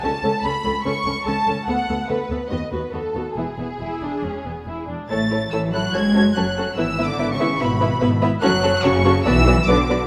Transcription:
<<
  \new Staff \with { instrumentName = "Violin section" } { \time 4/4 \key a \major \tempo 4 = 144 a''4 b''4 cis'''4 a''4 | fis''4 b'4 dis''8 b'8 a'4 | gis'2.~ gis'8 r8 | a'''4 e'''8 fis'''8 gis'''4 fis'''4 |
\tuplet 3/2 { e'''4 d'''8~ d'''8 cis'''4 } b''4. r8 | fis'''4 cis'''4 e'''4 d'''4 | }
  \new Staff \with { instrumentName = "Violin section" } { \time 4/4 \key a \major a''4 b''4 cis'''4 a''4 | fis''4 b'4 dis''8 b'8 a'4 | gis'2.~ gis'8 r8 | <a' cis''>8 <a' cis''>8 <a' cis''>8 <a' cis''>8 <a' cis''>8 <a' cis''>8 <a' cis''>8 <a' cis''>8 |
<b' e''>8 <b' e''>8 <b' e''>8 <b' e''>8 <b' e''>8 <b' e''>8 <b' e''>8 <b' e''>8 | <a' cis''>8 <a' cis''>8 <a' cis''>8 <a' cis''>8 <b' d''>8 <b' d''>8 <b' d''>8 <b' d''>8 | }
  \new Staff \with { instrumentName = "Viola section" } { \time 4/4 \key a \major <cis' a'>8 <cis' a'>8 <cis' a'>8 <cis' a'>8 <cis' a'>8 <cis' a'>8 <cis' a'>8 <cis' a'>8 | <b a'>8 <b a'>8 <b a'>8 <b a'>8 <b fis'>8 <b fis'>8 <b fis'>8 <b fis'>8 | <b e'>8 <b e'>8 e'8 d'8 cis'8 b8 e'8 d'8 | <a e'>8 <a e'>8 <a e'>8 <a e'>8 <cis' fis'>8 <cis' fis'>8 <cis' fis'>8 <cis' fis'>8 |
<b e'>8 <b e'>8 <b e'>8 <b e'>8 <b e'>8 <b e'>8 <b e'>8 <b e'>8 | <cis' fis'>8 <cis' fis'>8 <cis' fis'>8 <cis' fis'>8 <b fis'>8 <b fis'>8 <b fis'>8 <b fis'>8 | }
  \new Staff \with { instrumentName = "Cello section" } { \clef bass \time 4/4 \key a \major cis,8 cis,8 cis,8 cis,8 cis,8 cis,8 cis,8 cis,8 | d,8 d,8 d,8 d,8 dis,8 dis,8 dis,8 dis,8 | e,8 e,8 e,8 e,8 e,8 e,8 e,8 e,8 | a4 e8 fis8 gis4 fis4 |
\tuplet 3/2 { e4 d8~ d8 cis4 } b,4. r8 | fis4 cis4 e4 d4 | }
  \new Staff \with { instrumentName = "Double bass section" } { \clef bass \time 4/4 \key a \major cis,8 cis,8 cis,8 cis,8 cis,8 cis,8 cis,8 cis,8 | d,8 d,8 d,8 d,8 dis,8 dis,8 dis,8 dis,8 | e,,8 e,,8 e,,8 e,,8 e,,8 e,,8 e,,8 e,,8 | a,,4 a,,4 fis,,4 fis,,4 |
gis,,4 gis,,4 gis,,4 gis,,4 | fis,,4 fis,,4 b,,4 b,,4 | }
>>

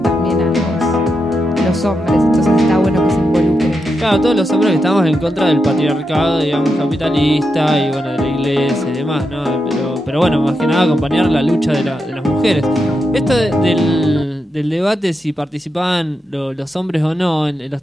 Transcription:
<<
  \new Staff \with { instrumentName = "Tine electric piano" } { \time 4/4 \key aes \major \tempo 4 = 118 << { r1 | r1 | r1 | r2 r8 aes''8 g''8 f''8 |
r1 | r1 | r1 | } \\ { <b e' gis'>4 r8 <b e' gis'>16 <b e' gis'>4. r8. | <bes ees' aes'>8 r16 <bes ees' aes'>8. r16 <bes ees' aes'>4. r8. | <c' ees' aes'>8 r16 <c' ees' aes'>4~ <c' ees' aes'>16 r8 <c' ees' aes'>4 r8 | <des' f' aes'>8 r16 <des' f' aes'>8. r16 <des' f' aes'>4. r8. |
<b e' gis'>8 r16 <b e' gis'>4~ <b e' gis'>16 r8 <b e' gis'>4 r8 | <bes ees' aes'>8 r16 <bes ees' bes'>8. r16 <bes ees' aes'>4. r8. | <c' ees' aes'>8 r16 <c' ees' aes'>4~ <c' ees' aes'>16 r8 <c' ees' aes'>4 r8 | } >> }
  \new Staff \with { instrumentName = "Synth arpeggio sound" } { \time 4/4 \key aes \major r1 | r1 | ees'8 c'16 c'16 ees'16 f'8 ees'16 f'16 ees'16 ees'8 g'16 f'16 g'16 f'16 | f'8 des'16 des'16 ees'16 f'8 ees'16 f'16 ees'16 ees'8 f'16 ees'16 f'16 ees'16 |
dis'8 des'16 des'16 dis'16 e'8 dis'16 e'16 dis'16 dis'8 ges'16 e'16 ges'16 e'16 | ees'8 c'16 des'16 ees'16 f'8 ees'16 f'16 ees'16 ees'8 g'16 f'16 g'16 f'16 | ees'8 c'16 c'16 ees'16 f'8 ees'16 f'16 ees'16 ees'8 g'16 f'16 g'16 f'16 | }
  \new Staff \with { instrumentName = "Analog synth pad" } { \time 4/4 \key aes \major << { <b e'>1 | <bes aes'>1 | r1 | r1 |
r1 | r1 | <aes ees'>1 | } \\ { <e gis>1~ | <e gis>1 | r1 | r1 |
r1 | r1 | <c ees>1 | } >> }
  \new Staff \with { instrumentName = "FM bass" } { \clef bass \time 4/4 \key aes \major e,8 e,8 e,8 e,8 e,8 e,8 e,8 e,8 | ees,8 ees,8 ees,8 ees,8 ees,8 ees,8 ees,8 ees,8 | r1 | r1 |
r1 | r1 | aes,,8 aes,,8 aes,,8 c,8 aes,,8 aes,8 aes,,8 aes,,8 | }
  \new DrumStaff \with { instrumentName = "Drums" } \drummode { \time 4/4 <hh bd>8 hh8 <hc hh sn>8 hh8 <hh bd>8 hh8 <hc hh sn>8 hh8 | <hh bd>8 hh8 <hc hh sn>8 <hh bd>8 <hc hh bd>8 <hc hh>8 <hc hh>16 hc16 <hc hho>16 hc16 | <hh bd>8 hh8 <hh sn>8 hh8 <hh bd>8 hh8 <hh sn>8 hh8 | <hh bd>8 hh8 <hh sn>8 <hh bd>8 <hh bd>8 hh8 <hh sn>8 hh8 |
<hh bd>8 hh8 <hh sn>8 hh8 <hh bd>8 hh8 <hh sn>8 hh8 | <hh bd>8 hh8 <hh sn>8 <hh bd>8 <hh bd>8 hh8 <hh sn>8 hh8 | <hh bd>8 hh8 <hh sn>8 hh8 <hh bd>8 hh8 <hh sn>8 hh8 | }
>>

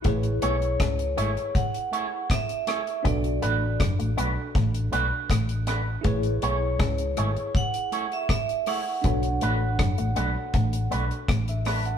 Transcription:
<<
  \new Staff \with { instrumentName = "Vibraphone" } { \time 4/4 \key a \major \tempo 4 = 80 r8 cis''4. fis''4 e''4 | d''4 r2. | r8 cis''4. fis''8. e''16 e''8 fis''8~ | fis''2~ fis''8 r4. | }
  \new Staff \with { instrumentName = "Tine electric piano" } { \time 4/4 \key a \major << { r1 | r1 | r1 | r2. r16 e''16 a''16 fis''16 | } \\ { <e' gis' b' cis''>1 | <d' fis' a' d''>1 | <e' gis' b' cis''>1 | <d' fis' a' cis''>1 | } >> }
  \new Staff \with { instrumentName = "Clean electric guitar" } { \time 4/4 \key a \major r8 <a e' gis' cis''>8 r8 <a e' gis' cis''>8 r8 <a e' gis' cis''>8 r8 <a e' gis' cis''>8 | r8 <a d' fis' b'>8 r8 <a d' fis' b'>8 r8 <a d' fis' b'>8 r8 <a d' fis' b'>8 | r8 <a e' gis' cis''>8 r8 <a e' gis' cis''>8 r8 <a e' gis' cis''>8 r8 <a e' gis' cis''>8 | r8 <a d' fis' b'>8 r8 <a d' fis' b'>8 r8 <a d' fis' b'>8 r8 <a d' fis' b'>8 | }
  \new Staff \with { instrumentName = "Clean electric guitar" } { \time 4/4 \key a \major a8 b8 cis'8 gis16 r2 r16 | b8 a8 fis16 a16 b16 r16 a8 b16 r16 a8 r8 | a8 b8 cis'8 gis16 r2 r16 | b8 a8 fis16 a16 b16 r16 a8 b16 r16 a8 r8 | }
  \new Staff \with { instrumentName = "Fingered electric bass" } { \clef bass \time 4/4 \key a \major a,,8 b,,8 cis,8 gis,,16 r2 r16 | b,,8 a,,8 fis,,16 a,,16 b,,16 r16 a,,8 b,,16 r16 a,,4 | a,,8 b,,8 cis,8 gis,,16 r2 r16 | b,,8 a,,8 fis,,16 a,,16 b,,16 r16 a,,8 b,,16 r16 a,,4 | }
  \new DrumStaff \with { instrumentName = "Drums" } \drummode { \time 4/4 <hh bd>16 hh16 hh16 hh16 <hh bd ss>16 hh16 hh16 hh16 <hh bd>16 hh16 hh8 <hh bd ss>16 hh16 <hh ss>16 hh16 | <hh bd>16 hh16 hh8 <hh bd ss>16 hh16 hh8 <hh bd>16 hh16 hh8 <hh bd ss>16 hh16 <hh ss>8 | <hh bd>16 hh16 hh8 <hh bd ss>16 hh16 hh16 hh16 <hh bd>16 hh16 hh16 hh16 <hh bd ss>16 hh16 hho8 | <hh bd>16 hh16 hh8 <hh bd ss>16 hh16 hh8 <hh bd>16 hh16 hh16 hh16 <hh bd ss>16 hh16 <hho ss>16 hh16 | }
>>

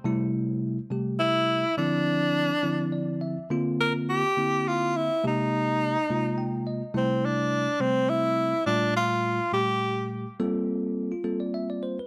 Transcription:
<<
  \new Staff \with { instrumentName = "Tenor saxophone" } { \time 6/8 \key g \dorian \tempo 4. = 70 r2 e'4 | d'2~ d'8 r8 | r8 bes'8 g'4 f'8 e'8 | ees'2~ ees'8 r8 |
c'8 d'4 c'8 e'4 | d'8 f'4 g'4 r8 | r2. | }
  \new Staff \with { instrumentName = "Tine electric piano" } { \time 6/8 \key g \dorian r2. | r2 d''8 e''8 | r2. | r2 g''8 ees''8 |
r2. | r2. | r4 r16 f'16 a'16 d''16 e''16 d''16 c''16 b'16 | }
  \new Staff \with { instrumentName = "Tine electric piano" } { \time 6/8 \key g \dorian <c g a e'>4~ <c g a e'>16 r16 <c g a g'>4~ <c g a g'>16 r16 | <d f c' e'>4~ <d f c' e'>16 r16 <d f c' e'>4~ <d f c' e'>16 r16 | <d bes c' f'>4~ <d bes c' f'>16 r16 <d bes c' e'>4~ <d bes c' e'>16 r16 | <c aes bes g'>4~ <c aes bes g'>16 r16 <c aes bes f'>4~ <c aes bes f'>16 r16 |
<c g a e'>4~ <c g a e'>16 r16 <c g a c'>4~ <c g a c'>16 r16 | <bes, g a f'>4~ <bes, g a f'>16 r16 <bes, g a g'>4~ <bes, g a g'>16 r16 | <g bes c' f' a'>4~ <g bes c' f' a'>16 r16 <g bes c' f'>4~ <g bes c' f'>16 r16 | }
>>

